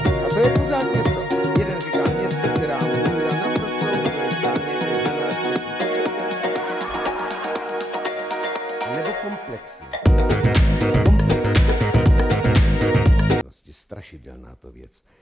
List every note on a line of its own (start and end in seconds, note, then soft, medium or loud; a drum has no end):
0.00 2.07 A#4 medium
0.00 2.07 A#5 medium
0.05 0.25 C#4 medium
0.05 0.25 F4 medium
0.05 0.19 F#4 loud
0.05 0.25 F#4 medium
0.05 0.26 A#4 loud
0.05 0.19 C#5 loud
0.05 0.19 D#5 loud
0.05 0.19 F5 loud
0.05 kick loud
0.05 closed hi-hat soft
0.05 mid tom medium
0.05 cabasa medium
0.05 shaker soft
0.19 closed hi-hat soft
0.19 cabasa soft
0.30 muted clean electric guitar stroke soft
0.30 open hi-hat loud
0.30 high conga medium
0.30 shaker medium
0.43 0.78 C#4 medium
0.43 0.69 F#4 medium
0.43 0.78 F#4 medium
0.43 0.69 C#5 medium
0.43 0.78 C#5 medium
0.43 0.69 D#5 medium
0.43 0.78 F5 medium
0.43 0.70 F5 medium
0.43 closed hi-hat soft
0.43 low conga medium
0.43 cabasa medium
0.43 shaker soft
0.55 kick loud
0.55 closed hi-hat soft
0.55 mid tom medium
0.55 cabasa medium
0.55 shaker soft
0.69 closed hi-hat soft
0.69 cabasa soft
0.69 shaker soft
0.80 1.00 C#4 medium
0.80 1.00 F4 medium
0.80 1.00 F#4 medium
0.80 1.01 A#4 medium
0.80 open hi-hat loud
0.80 shaker medium
0.94 muted clean electric guitar stroke soft
0.94 closed hi-hat soft
0.94 high conga medium
0.94 low conga medium
0.94 cabasa medium
0.94 shaker soft
1.05 1.19 F#4 medium
1.05 1.19 C#5 medium
1.05 1.19 D#5 medium
1.05 1.20 F5 medium
1.05 kick loud
1.05 closed hi-hat soft
1.05 mid tom medium
1.05 cabasa medium
1.05 shaker soft
1.18 closed hi-hat soft
1.18 cabasa soft
1.18 shaker soft
1.30 1.41 C#4 medium
1.30 1.41 F4 medium
1.30 1.41 F#4 medium
1.30 1.41 A#4 loud
1.30 muted clean electric guitar stroke soft
1.30 open hi-hat loud
1.30 shaker medium
1.43 1.53 C#4 medium
1.43 1.54 F4 medium
1.43 1.54 F#4 medium
1.43 1.54 A#4 medium
1.43 closed hi-hat soft
1.43 high conga medium
1.43 cabasa medium
1.43 shaker soft
1.55 1.68 C#4 medium
1.55 1.68 F4 medium
1.55 1.69 F#4 medium
1.55 1.69 C#5 medium
1.55 kick loud
1.55 closed hi-hat soft
1.55 mid tom medium
1.55 cabasa medium
1.55 shaker soft
1.68 closed hi-hat soft
1.68 high conga medium
1.68 cabasa soft
1.68 shaker soft
1.81 open hi-hat loud
1.81 shaker medium
1.93 2.03 C#4 medium
1.93 2.03 F4 medium
1.93 2.03 F#4 medium
1.93 2.03 A#4 medium
1.93 muted clean electric guitar stroke medium
1.93 closed hi-hat soft
1.93 cabasa medium
1.93 shaker soft
2.05 2.25 B3 medium
2.05 2.25 D#4 medium
2.05 9.06 F#4 medium
2.05 2.19 G#4 loud
2.05 2.19 A#4 loud
2.05 2.26 A#4 medium
2.05 2.19 B4 loud
2.05 2.20 F#5 loud
2.05 9.06 G#5 medium
2.05 kick loud
2.05 closed hi-hat soft
2.05 mid tom medium
2.05 cabasa medium
2.05 shaker soft
2.18 closed hi-hat soft
2.18 cabasa soft
2.30 muted clean electric guitar stroke soft
2.30 open hi-hat loud
2.30 mid tom medium
2.30 high conga medium
2.30 shaker medium
2.43 2.78 B3 medium
2.43 2.78 D#4 medium
2.43 2.78 F#4 medium
2.43 2.69 G#4 medium
2.43 2.69 A#4 medium
2.43 2.69 B4 medium
2.43 2.70 F#5 medium
2.43 closed hi-hat medium
2.43 low conga medium
2.43 cabasa medium
2.43 shaker soft
2.55 kick loud
2.55 closed hi-hat soft
2.55 mid tom medium
2.55 cabasa medium
2.55 shaker soft
2.69 closed hi-hat soft
2.69 cabasa soft
2.69 shaker soft
2.80 3.00 B3 medium
2.80 3.00 D#4 medium
2.80 3.01 F#4 medium
2.80 3.01 A#4 medium
2.80 open hi-hat loud
2.80 mid tom medium
2.80 shaker medium
2.93 muted clean electric guitar stroke soft
2.93 closed hi-hat soft
2.93 high conga medium
2.93 low conga medium
2.93 cabasa medium
2.93 shaker soft
3.05 3.25 B3 medium
3.05 3.25 D#4 medium
3.05 3.26 F#4 medium
3.05 3.19 G#4 medium
3.05 3.19 A#4 medium
3.05 3.26 A#4 loud
3.05 3.19 B4 medium
3.05 3.20 F#5 medium
3.05 kick loud
3.05 closed hi-hat soft
3.05 mid tom medium
3.05 cabasa medium
3.05 shaker soft
3.19 closed hi-hat soft
3.19 cabasa soft
3.19 shaker soft
3.30 muted clean electric guitar stroke soft
3.30 open hi-hat loud
3.30 mid tom medium
3.30 shaker medium
3.43 3.78 B3 medium
3.43 3.78 D#4 medium
3.43 3.78 F#4 medium
3.43 closed hi-hat soft
3.43 cabasa medium
3.43 shaker soft
3.55 kick loud
3.55 closed hi-hat soft
3.55 mid tom medium
3.55 cabasa medium
3.55 shaker soft
3.69 closed hi-hat soft
3.69 cabasa soft
3.81 4.00 B3 medium
3.81 4.00 D#4 medium
3.81 4.01 F#4 medium
3.81 4.01 A#4 medium
3.81 open hi-hat loud
3.81 mid tom medium
3.81 shaker medium
3.93 muted clean electric guitar stroke medium
3.93 closed hi-hat soft
3.93 high conga medium
3.93 low conga medium
3.93 cabasa medium
3.93 shaker soft
4.04 4.25 B3 medium
4.04 4.25 D#4 medium
4.04 4.25 F#4 medium
4.04 4.19 G#4 loud
4.04 4.19 A#4 loud
4.04 4.26 A#4 medium
4.04 4.19 B4 loud
4.04 4.19 F5 loud
4.04 kick loud
4.04 closed hi-hat soft
4.04 mid tom medium
4.04 cabasa medium
4.04 shaker soft
4.19 closed hi-hat soft
4.19 cabasa soft
4.30 muted clean electric guitar stroke soft
4.30 open hi-hat loud
4.30 mid tom medium
4.30 high conga medium
4.30 shaker medium
4.43 4.78 B3 medium
4.43 4.78 D#4 medium
4.43 4.78 F#4 medium
4.43 4.69 G#4 medium
4.43 4.69 A#4 medium
4.43 4.69 B4 medium
4.43 4.69 F#5 loud
4.43 closed hi-hat medium
4.43 low conga medium
4.43 cabasa medium
4.43 shaker soft
4.55 kick loud
4.55 closed hi-hat soft
4.55 mid tom medium
4.55 cabasa medium
4.55 shaker soft
4.68 closed hi-hat soft
4.68 cabasa soft
4.68 shaker soft
4.80 5.00 B3 medium
4.80 5.00 D#4 medium
4.80 5.00 F#4 medium
4.80 5.01 A#4 medium
4.80 open hi-hat loud
4.80 mid tom medium
4.80 shaker medium
4.93 muted clean electric guitar stroke soft
4.93 closed hi-hat soft
4.93 high conga medium
4.93 low conga medium
4.93 cabasa medium
4.93 shaker soft
5.05 5.25 B3 medium
5.05 5.25 D#4 medium
5.05 5.25 F#4 medium
5.05 5.19 G#4 medium
5.05 5.19 A#4 medium
5.05 5.26 A#4 loud
5.05 5.19 B4 medium
5.05 5.19 F#5 medium
5.05 kick loud
5.05 closed hi-hat medium
5.05 mid tom medium
5.05 cabasa medium
5.05 shaker soft
5.19 closed hi-hat soft
5.19 cabasa soft
5.19 shaker soft
5.30 muted clean electric guitar stroke soft
5.30 open hi-hat loud
5.30 mid tom medium
5.30 shaker medium
5.43 5.78 B3 medium
5.43 5.78 D#4 medium
5.43 5.78 F#4 medium
5.43 closed hi-hat medium
5.43 high conga medium
5.43 cabasa medium
5.43 shaker soft
5.56 kick loud
5.56 closed hi-hat medium
5.56 mid tom medium
5.56 cabasa medium
5.56 shaker soft
5.69 closed hi-hat soft
5.69 high conga medium
5.69 cabasa soft
5.80 6.00 A#3 medium
5.80 6.00 D#4 medium
5.80 6.21 F#4 medium
5.80 6.00 F#4 medium
5.80 6.01 A#4 medium
5.80 6.21 C#5 medium
5.80 6.22 D#5 medium
5.80 6.22 F5 loud
5.80 open hi-hat loud
5.80 mid tom medium
5.80 shaker medium
5.94 closed hi-hat medium
5.94 cabasa medium
5.94 shaker soft
6.05 6.25 A#3 medium
6.05 6.25 D#4 medium
6.05 6.26 F#4 medium
6.05 6.26 A#4 loud
6.05 kick loud
6.05 closed hi-hat medium
6.05 mid tom medium
6.05 cabasa medium
6.05 shaker soft
6.19 closed hi-hat soft
6.19 mid tom medium
6.19 cabasa soft
6.30 muted clean electric guitar stroke soft
6.30 open hi-hat loud
6.30 mid tom medium
6.30 high conga medium
6.30 shaker medium
6.43 6.54 A#3 medium
6.43 6.54 D#4 medium
6.43 6.69 F#4 medium
6.43 6.54 F#4 medium
6.43 6.54 A#4 medium
6.43 6.69 C#5 medium
6.43 6.69 D#5 medium
6.43 6.69 F5 loud
6.43 closed hi-hat medium
6.43 mid tom medium
6.43 low conga medium
6.43 cabasa medium
6.43 shaker soft
6.55 6.75 A#3 medium
6.55 6.75 D#4 medium
6.55 6.76 F#4 medium
6.55 6.76 A#4 loud
6.55 kick loud
6.55 closed hi-hat medium
6.55 mid tom medium
6.55 cabasa medium
6.55 shaker soft
6.69 closed hi-hat soft
6.69 mid tom medium
6.69 cabasa soft
6.69 shaker soft
6.81 open hi-hat loud
6.81 mid tom medium
6.81 shaker medium
6.94 7.04 A#3 medium
6.94 7.04 D#4 medium
6.94 7.04 F#4 medium
6.94 7.04 A#4 medium
6.94 muted clean electric guitar stroke soft
6.94 closed hi-hat medium
6.94 mid tom medium
6.94 high conga medium
6.94 low conga medium
6.94 cabasa medium
6.94 shaker soft
7.05 7.25 A#3 loud
7.05 7.25 D#4 medium
7.05 7.19 F#4 medium
7.05 7.26 F#4 medium
7.05 7.26 A#4 loud
7.05 7.19 C#5 medium
7.05 7.19 D#5 medium
7.05 7.20 G#5 medium
7.05 kick loud
7.05 closed hi-hat medium
7.05 mid tom medium
7.05 cabasa medium
7.05 shaker soft
7.19 closed hi-hat soft
7.19 mid tom medium
7.19 cabasa soft
7.19 shaker soft
7.30 muted clean electric guitar stroke soft
7.30 open hi-hat loud
7.30 mid tom loud
7.30 shaker medium
7.43 7.54 A#3 medium
7.43 7.54 D#4 medium
7.43 7.54 F#4 medium
7.43 7.54 A#4 medium
7.43 closed hi-hat medium
7.43 mid tom medium
7.43 cabasa medium
7.43 shaker soft
7.55 7.75 A#3 medium
7.55 7.75 D#4 medium
7.55 7.76 F#4 medium
7.55 7.76 A#4 loud
7.55 kick loud
7.55 closed hi-hat medium
7.55 mid tom loud
7.55 cabasa medium
7.55 shaker soft
7.69 closed hi-hat soft
7.69 mid tom medium
7.69 cabasa soft
7.81 open hi-hat loud
7.81 mid tom loud
7.81 shaker medium
7.93 8.04 A#3 medium
7.93 8.04 D#4 medium
7.93 8.04 F#4 medium
7.93 8.04 A#4 medium
7.93 muted clean electric guitar stroke medium
7.93 closed hi-hat medium
7.93 mid tom medium
7.93 high conga medium
7.93 low conga medium
7.93 cabasa medium
7.93 shaker soft
8.05 8.25 A#3 loud
8.05 8.25 D#4 medium
8.05 8.19 F#4 loud
8.05 8.26 F#4 medium
8.05 8.26 A#4 loud
8.05 8.19 C#5 loud
8.05 8.19 D#5 loud
8.05 8.19 F5 loud
8.05 kick loud
8.05 closed hi-hat medium
8.05 mid tom loud
8.05 cabasa medium
8.05 shaker soft
8.19 closed hi-hat soft
8.19 mid tom medium
8.19 cabasa soft
8.19 shaker soft
8.30 8.50 A#3 loud
8.30 8.50 D#4 loud
8.30 8.51 F#4 medium
8.30 8.51 A#4 loud
8.30 muted clean electric guitar stroke soft
8.30 open hi-hat loud
8.30 mid tom loud
8.30 high conga medium
8.30 shaker medium
8.43 8.69 F#4 medium
8.43 8.69 C#5 medium
8.43 8.69 D#5 medium
8.43 8.69 F5 medium
8.43 closed hi-hat medium
8.43 mid tom medium
8.43 low conga loud
8.43 cabasa medium
8.43 shaker soft
8.55 8.75 A#3 medium
8.55 8.75 D#4 medium
8.55 8.75 F#4 medium
8.55 8.76 A#4 loud
8.55 kick loud
8.55 closed hi-hat medium
8.55 mid tom loud
8.55 cabasa medium
8.55 shaker soft
8.69 closed hi-hat soft
8.69 mid tom medium
8.69 cabasa soft
8.69 shaker soft
8.80 9.00 A#3 loud
8.80 9.00 D#4 medium
8.80 9.00 F#4 medium
8.80 9.01 A#4 loud
8.80 open hi-hat loud
8.80 mid tom loud
8.80 shaker medium
8.93 muted clean electric guitar stroke soft
8.93 closed hi-hat medium
8.93 mid tom medium
8.93 high conga medium
8.93 low conga medium
8.93 cabasa medium
8.93 shaker soft
9.05 9.19 F#4 medium
9.05 9.19 C#5 medium
9.05 9.19 D#5 medium
9.05 9.19 F5 loud
9.30 muted clean electric guitar stroke soft
9.93 muted clean electric guitar stroke medium
10.05 10.15 G#1 loud
10.05 10.25 B3 medium
10.05 10.25 D#4 medium
10.05 10.25 F#4 medium
10.05 13.41 A#4 medium
10.05 10.26 A#4 loud
10.05 13.41 A#5 medium
10.05 kick loud
10.05 closed hi-hat medium
10.05 cabasa medium
10.05 shaker soft
10.18 muted clean electric guitar stroke medium
10.18 cabasa soft
10.30 10.40 G#2 medium
10.30 10.44 G#4 loud
10.30 10.44 A#4 loud
10.30 10.44 B4 loud
10.30 10.44 F#5 loud
10.30 open hi-hat loud
10.30 high conga medium
10.30 shaker medium
10.43 10.52 G#2 medium
10.43 10.78 B3 medium
10.43 10.78 D#4 medium
10.43 10.78 F#4 medium
10.43 closed hi-hat medium
10.43 low conga medium
10.43 cabasa medium
10.43 shaker soft
10.55 10.73 G#1 medium
10.55 kick loud
10.55 clap loud
10.55 closed hi-hat medium
10.55 cabasa medium
10.55 shaker soft
10.70 cabasa soft
10.70 shaker soft
10.80 10.90 G#2 loud
10.80 11.00 B3 medium
10.80 11.00 D#4 medium
10.80 11.01 F#4 medium
10.80 11.01 A#4 medium
10.80 open hi-hat loud
10.80 shaker medium
10.93 11.02 G#2 loud
10.93 muted clean electric guitar stroke soft
10.93 closed hi-hat medium
10.93 high conga medium
10.93 low conga medium
10.93 cabasa medium
10.93 shaker soft
11.05 11.32 G#1 medium
11.05 muted clean electric guitar stroke soft
11.05 kick loud
11.05 closed hi-hat medium
11.05 cabasa medium
11.05 shaker soft
11.19 cross-stick medium
11.19 closed hi-hat soft
11.19 cabasa soft
11.19 shaker soft
11.30 11.40 G#2 medium
11.30 11.41 B3 loud
11.30 11.41 D#4 medium
11.30 11.41 F#4 medium
11.30 11.49 G#4 loud
11.30 11.50 A#4 loud
11.30 11.41 A#4 loud
11.30 11.50 B4 loud
11.30 11.50 F#5 loud
11.30 open hi-hat loud
11.30 shaker medium
11.44 11.52 G#2 medium
11.44 11.54 B3 medium
11.44 11.54 D#4 medium
11.44 11.54 F#4 medium
11.44 11.55 A#4 medium
11.44 closed hi-hat medium
11.44 cabasa medium
11.44 shaker soft
11.56 11.65 G#1 medium
11.56 11.69 B3 medium
11.56 11.69 D#4 medium
11.56 11.69 F#4 medium
11.56 11.69 B4 medium
11.56 kick loud
11.56 clap loud
11.56 closed hi-hat medium
11.56 cabasa medium
11.56 shaker soft
11.68 11.94 G#4 medium
11.68 11.94 A#4 medium
11.68 11.94 B4 medium
11.68 11.94 F#5 loud
11.68 cross-stick medium
11.68 cabasa soft
11.80 11.89 G#2 loud
11.80 open hi-hat loud
11.80 shaker medium
11.94 12.02 G#2 loud
11.94 12.03 B3 medium
11.94 12.03 D#4 medium
11.94 12.03 F#4 medium
11.94 12.03 A#4 medium
11.94 closed hi-hat medium
11.94 high conga medium
11.94 low conga loud
11.94 cabasa medium
11.94 shaker soft
12.06 12.15 G#1 loud
12.06 12.25 B3 medium
12.06 12.25 D#4 medium
12.06 12.26 F#4 medium
12.06 12.26 A#4 loud
12.06 kick loud
12.06 closed hi-hat medium
12.06 cabasa medium
12.06 shaker soft
12.18 muted clean electric guitar stroke medium
12.18 cross-stick medium
12.18 cabasa soft
12.30 12.40 G#2 loud
12.30 12.44 G#4 loud
12.30 12.44 A#4 loud
12.30 12.44 B4 loud
12.30 12.44 F#5 loud
12.30 open hi-hat loud
12.30 high conga medium
12.30 shaker medium
12.43 12.52 G#2 medium
12.43 12.78 B3 medium
12.43 12.78 D#4 medium
12.43 12.78 F#4 medium
12.43 closed hi-hat medium
12.43 low conga loud
12.43 cabasa medium
12.43 shaker soft
12.56 12.73 G#1 loud
12.56 kick loud
12.56 clap loud
12.56 closed hi-hat medium
12.56 cabasa medium
12.56 shaker soft
12.70 cabasa soft
12.70 shaker soft
12.80 12.90 G#2 medium
12.80 13.00 B3 medium
12.80 13.00 D#4 medium
12.80 13.00 F#4 medium
12.80 13.01 A#4 medium
12.80 open hi-hat loud
12.80 shaker medium
12.94 13.02 G#2 medium
12.94 muted clean electric guitar stroke soft
12.94 closed hi-hat medium
12.94 high conga medium
12.94 low conga medium
12.94 cabasa medium
12.94 shaker soft
13.05 13.32 G#1 medium
13.05 muted clean electric guitar stroke soft
13.05 kick loud
13.05 closed hi-hat medium
13.05 cabasa medium
13.05 shaker soft
13.19 cross-stick medium
13.19 closed hi-hat soft
13.19 cabasa soft
13.19 shaker soft
13.30 13.40 G#2 medium
13.30 13.41 B3 medium
13.30 13.41 D#4 medium
13.30 13.41 F#4 medium
13.30 13.41 G#4 loud
13.30 13.41 A#4 loud
13.30 13.41 B4 loud
13.30 13.41 F#5 loud
13.30 open hi-hat loud
13.30 shaker medium